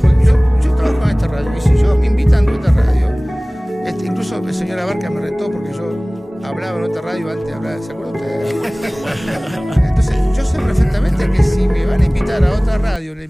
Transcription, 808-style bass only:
X:1
M:4/4
L:1/16
Q:1/4=148
K:F#dor
V:1 name="808-style bass" clef=bass
B,,,2 B,,,8 A,,,6 | B,,,6 B,,,2 z2 B,,,4 z2 | z16 | z16 |
z16 | z16 | F,,,2 F,,,4- F,,, F,,3/2 F,,,3/2 F,,,3 G,,,3/2 F,,,3/2 | F,,,6 F,,,2 z2 F,,,6 |]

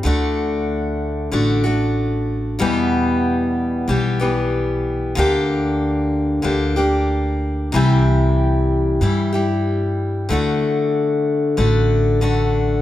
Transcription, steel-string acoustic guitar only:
X:1
M:4/4
L:1/8
Q:1/4=94
K:Dmix
V:1 name="Steel-string acoustic guitar"
[D,A,DF]4 [D,A,DF] [A,DF]3 | [E,,B,,E,G,B,G]4 [E,G,B,G] [E,G,B,G]3 | [D,_B,DG]4 [D,B,DG] [B,DG]3 | [C,E,G,EG]4 [E,G,EG] [G,EG]3 |
[D,A,DF]4 [D,A,DF]2 [D,A,DF]2 |]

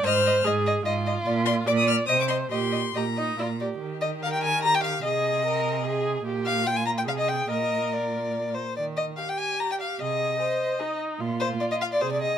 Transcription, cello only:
X:1
M:3/4
L:1/8
Q:1/4=146
K:Eb
V:1 name="Cello" clef=bass
A,,2 A,,2 A,,2 | B,,2 B,,2 C,2 | B,,2 B,,2 B,,2 | E,6 |
C,6 | B,,4 C,2 | B,,4- B,, z | E,2 z4 |
C,2 z4 | B,,2 z2 C,2 |]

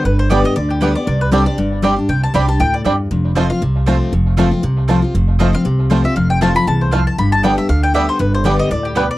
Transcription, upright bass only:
X:1
M:4/4
L:1/8
Q:"Swing" 1/4=236
K:Flyd
V:1 name="Upright bass" clef=bass
G,,,4 D,,4 | C,,4 G,,,4 | C,,2 C,,2 D,,2 E,,2 | F,,,4 C,,4 |
F,,,4 C,,4 | F,,,4 C,,4 | F,,,4 C,,4 | G,,,4 D,,4 |
G,,,4 D,,4 |]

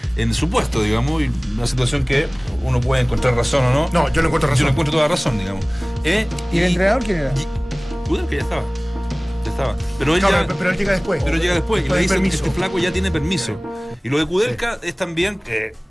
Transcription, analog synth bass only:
X:1
M:4/4
L:1/8
Q:"Swing 16ths" 1/4=86
K:Bbm
V:1 name="Analog synth bass" clef=bass
B,,,4 F,,,3 D,, | B,,,4 A,,, B,,, z F,,, | B,,,4 F,,,3 D,, | B,,,4 A,,, B,,, z F,,, |
B,,,4 z E,, z2 |]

